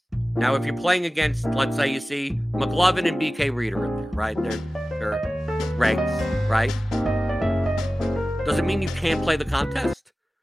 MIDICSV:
0, 0, Header, 1, 4, 480
1, 0, Start_track
1, 0, Key_signature, -3, "major"
1, 0, Tempo, 364520
1, 1122, Time_signature, 3, 2, 24, 8
1, 13082, End_track
2, 0, Start_track
2, 0, Title_t, "Grand piano"
2, 0, Program_c, 0, 0
2, 468, Note_on_c, 0, 58, 54
2, 477, Note_on_c, 0, 62, 48
2, 486, Note_on_c, 0, 65, 50
2, 490, Note_on_c, 0, 67, 55
2, 1087, Note_off_c, 0, 58, 0
2, 1092, Note_off_c, 0, 62, 0
2, 1096, Note_off_c, 0, 65, 0
2, 1098, Note_off_c, 0, 67, 0
2, 1890, Note_on_c, 0, 58, 54
2, 1902, Note_on_c, 0, 62, 50
2, 1910, Note_on_c, 0, 64, 57
2, 1914, Note_on_c, 0, 67, 57
2, 2519, Note_off_c, 0, 58, 0
2, 2524, Note_off_c, 0, 62, 0
2, 2528, Note_off_c, 0, 64, 0
2, 2530, Note_off_c, 0, 67, 0
2, 3338, Note_on_c, 0, 56, 46
2, 3341, Note_on_c, 0, 60, 40
2, 3347, Note_on_c, 0, 63, 44
2, 3357, Note_on_c, 0, 67, 55
2, 3963, Note_off_c, 0, 56, 0
2, 3964, Note_off_c, 0, 60, 0
2, 3967, Note_off_c, 0, 63, 0
2, 3972, Note_off_c, 0, 67, 0
2, 3988, Note_on_c, 0, 56, 55
2, 3994, Note_on_c, 0, 60, 49
2, 4003, Note_on_c, 0, 62, 50
2, 4018, Note_on_c, 0, 65, 58
2, 4272, Note_off_c, 0, 56, 0
2, 4275, Note_off_c, 0, 60, 0
2, 4279, Note_off_c, 0, 62, 0
2, 4287, Note_off_c, 0, 65, 0
2, 4940, Note_on_c, 0, 56, 57
2, 4948, Note_on_c, 0, 60, 55
2, 4953, Note_on_c, 0, 62, 49
2, 4967, Note_on_c, 0, 68, 63
2, 5228, Note_off_c, 0, 56, 0
2, 5232, Note_off_c, 0, 60, 0
2, 5234, Note_off_c, 0, 62, 0
2, 5241, Note_off_c, 0, 68, 0
2, 5733, Note_on_c, 0, 55, 49
2, 5749, Note_on_c, 0, 58, 45
2, 5750, Note_on_c, 0, 60, 51
2, 5764, Note_on_c, 0, 65, 56
2, 5898, Note_off_c, 0, 55, 0
2, 5906, Note_off_c, 0, 58, 0
2, 5907, Note_off_c, 0, 60, 0
2, 5913, Note_off_c, 0, 65, 0
2, 6256, Note_on_c, 0, 74, 67
2, 6412, Note_off_c, 0, 74, 0
2, 6464, Note_on_c, 0, 72, 68
2, 6733, Note_off_c, 0, 72, 0
2, 6743, Note_on_c, 0, 75, 76
2, 6896, Note_off_c, 0, 75, 0
2, 6914, Note_on_c, 0, 73, 68
2, 7197, Note_off_c, 0, 73, 0
2, 7218, Note_on_c, 0, 69, 84
2, 7373, Note_off_c, 0, 69, 0
2, 7401, Note_on_c, 0, 71, 54
2, 7673, Note_on_c, 0, 55, 60
2, 7681, Note_off_c, 0, 71, 0
2, 7687, Note_on_c, 0, 59, 53
2, 7689, Note_on_c, 0, 61, 57
2, 7694, Note_on_c, 0, 73, 59
2, 7699, Note_on_c, 0, 66, 72
2, 7851, Note_off_c, 0, 73, 0
2, 7873, Note_on_c, 0, 75, 94
2, 8157, Note_off_c, 0, 75, 0
2, 8170, Note_on_c, 0, 72, 81
2, 8291, Note_off_c, 0, 55, 0
2, 8298, Note_off_c, 0, 59, 0
2, 8299, Note_off_c, 0, 61, 0
2, 8304, Note_off_c, 0, 66, 0
2, 8769, Note_off_c, 0, 72, 0
2, 9099, Note_on_c, 0, 58, 61
2, 9107, Note_on_c, 0, 60, 57
2, 9109, Note_on_c, 0, 63, 57
2, 9124, Note_on_c, 0, 67, 66
2, 9295, Note_on_c, 0, 75, 88
2, 9588, Note_off_c, 0, 75, 0
2, 9603, Note_on_c, 0, 74, 75
2, 9724, Note_off_c, 0, 58, 0
2, 9728, Note_off_c, 0, 60, 0
2, 9729, Note_off_c, 0, 63, 0
2, 9737, Note_off_c, 0, 67, 0
2, 9747, Note_on_c, 0, 58, 59
2, 9754, Note_on_c, 0, 61, 53
2, 9760, Note_on_c, 0, 64, 49
2, 9764, Note_on_c, 0, 68, 57
2, 9764, Note_on_c, 0, 76, 77
2, 9766, Note_off_c, 0, 74, 0
2, 10032, Note_off_c, 0, 58, 0
2, 10036, Note_off_c, 0, 61, 0
2, 10038, Note_off_c, 0, 64, 0
2, 10041, Note_off_c, 0, 68, 0
2, 10062, Note_off_c, 0, 76, 0
2, 10086, Note_on_c, 0, 75, 80
2, 10247, Note_off_c, 0, 75, 0
2, 10274, Note_on_c, 0, 73, 53
2, 10520, Note_on_c, 0, 61, 55
2, 10521, Note_on_c, 0, 58, 56
2, 10531, Note_on_c, 0, 64, 45
2, 10542, Note_on_c, 0, 68, 62
2, 10557, Note_on_c, 0, 72, 64
2, 10558, Note_off_c, 0, 73, 0
2, 10692, Note_off_c, 0, 61, 0
2, 10693, Note_off_c, 0, 58, 0
2, 10697, Note_off_c, 0, 64, 0
2, 10703, Note_off_c, 0, 68, 0
2, 10722, Note_off_c, 0, 72, 0
2, 10745, Note_on_c, 0, 70, 72
2, 11033, Note_off_c, 0, 70, 0
2, 11048, Note_on_c, 0, 72, 75
2, 11196, Note_on_c, 0, 60, 49
2, 11199, Note_on_c, 0, 56, 57
2, 11203, Note_on_c, 0, 63, 58
2, 11208, Note_off_c, 0, 72, 0
2, 11211, Note_on_c, 0, 67, 60
2, 11218, Note_on_c, 0, 74, 61
2, 11476, Note_off_c, 0, 60, 0
2, 11478, Note_off_c, 0, 56, 0
2, 11480, Note_off_c, 0, 63, 0
2, 11484, Note_off_c, 0, 67, 0
2, 11945, Note_off_c, 0, 74, 0
2, 11970, Note_on_c, 0, 56, 56
2, 11981, Note_on_c, 0, 60, 51
2, 11995, Note_on_c, 0, 63, 47
2, 11995, Note_on_c, 0, 67, 58
2, 12137, Note_off_c, 0, 56, 0
2, 12142, Note_off_c, 0, 60, 0
2, 12149, Note_off_c, 0, 63, 0
2, 12149, Note_off_c, 0, 67, 0
2, 12659, Note_on_c, 0, 71, 61
2, 12947, Note_on_c, 0, 56, 63
2, 12949, Note_off_c, 0, 71, 0
2, 12955, Note_on_c, 0, 59, 59
2, 12964, Note_on_c, 0, 63, 51
2, 12968, Note_on_c, 0, 65, 70
2, 12969, Note_on_c, 0, 72, 83
2, 13082, Note_off_c, 0, 56, 0
2, 13082, Note_off_c, 0, 59, 0
2, 13082, Note_off_c, 0, 63, 0
2, 13082, Note_off_c, 0, 65, 0
2, 13082, Note_off_c, 0, 72, 0
2, 13082, End_track
3, 0, Start_track
3, 0, Title_t, "Upright bass"
3, 0, Program_c, 1, 32
3, 164, Note_on_c, 1, 34, 64
3, 932, Note_off_c, 1, 34, 0
3, 1593, Note_on_c, 1, 34, 69
3, 2366, Note_off_c, 1, 34, 0
3, 3029, Note_on_c, 1, 34, 70
3, 3805, Note_off_c, 1, 34, 0
3, 4465, Note_on_c, 1, 34, 67
3, 5243, Note_off_c, 1, 34, 0
3, 5434, Note_on_c, 1, 39, 76
3, 6827, Note_off_c, 1, 39, 0
3, 6889, Note_on_c, 1, 39, 80
3, 8274, Note_off_c, 1, 39, 0
3, 8327, Note_on_c, 1, 32, 78
3, 9233, Note_off_c, 1, 32, 0
3, 9287, Note_on_c, 1, 31, 70
3, 9732, Note_off_c, 1, 31, 0
3, 9767, Note_on_c, 1, 30, 81
3, 11153, Note_off_c, 1, 30, 0
3, 11204, Note_on_c, 1, 29, 74
3, 12418, Note_off_c, 1, 29, 0
3, 12470, Note_on_c, 1, 36, 54
3, 12632, Note_off_c, 1, 36, 0
3, 12650, Note_on_c, 1, 37, 79
3, 13082, Note_off_c, 1, 37, 0
3, 13082, End_track
4, 0, Start_track
4, 0, Title_t, "Drums"
4, 5445, Note_on_c, 9, 25, 42
4, 5927, Note_on_c, 9, 44, 55
4, 5931, Note_on_c, 9, 38, 46
4, 6059, Note_off_c, 9, 44, 0
4, 6063, Note_off_c, 9, 38, 0
4, 6893, Note_off_c, 9, 25, 0
4, 6893, Note_on_c, 9, 25, 44
4, 7367, Note_on_c, 9, 44, 52
4, 7371, Note_on_c, 9, 38, 49
4, 7499, Note_off_c, 9, 44, 0
4, 7503, Note_off_c, 9, 38, 0
4, 7673, Note_on_c, 9, 38, 32
4, 7805, Note_off_c, 9, 38, 0
4, 8146, Note_on_c, 9, 51, 66
4, 8148, Note_on_c, 9, 36, 75
4, 8277, Note_off_c, 9, 51, 0
4, 8280, Note_off_c, 9, 36, 0
4, 8322, Note_off_c, 9, 25, 0
4, 8322, Note_on_c, 9, 25, 42
4, 8798, Note_on_c, 9, 44, 57
4, 8802, Note_on_c, 9, 38, 50
4, 8929, Note_off_c, 9, 44, 0
4, 8933, Note_off_c, 9, 38, 0
4, 9102, Note_on_c, 9, 38, 34
4, 9234, Note_off_c, 9, 38, 0
4, 9749, Note_off_c, 9, 25, 0
4, 9749, Note_on_c, 9, 25, 43
4, 10059, Note_on_c, 9, 36, 37
4, 10191, Note_off_c, 9, 36, 0
4, 10234, Note_on_c, 9, 44, 52
4, 10238, Note_on_c, 9, 38, 54
4, 10366, Note_off_c, 9, 44, 0
4, 10370, Note_off_c, 9, 38, 0
4, 10546, Note_on_c, 9, 38, 30
4, 10677, Note_off_c, 9, 38, 0
4, 11200, Note_off_c, 9, 25, 0
4, 11200, Note_on_c, 9, 25, 47
4, 11672, Note_on_c, 9, 44, 51
4, 11676, Note_on_c, 9, 38, 53
4, 11804, Note_off_c, 9, 44, 0
4, 11808, Note_off_c, 9, 38, 0
4, 11981, Note_on_c, 9, 38, 33
4, 12113, Note_off_c, 9, 38, 0
4, 12644, Note_off_c, 9, 25, 0
4, 12644, Note_on_c, 9, 25, 49
4, 13082, Note_off_c, 9, 25, 0
4, 13082, End_track
0, 0, End_of_file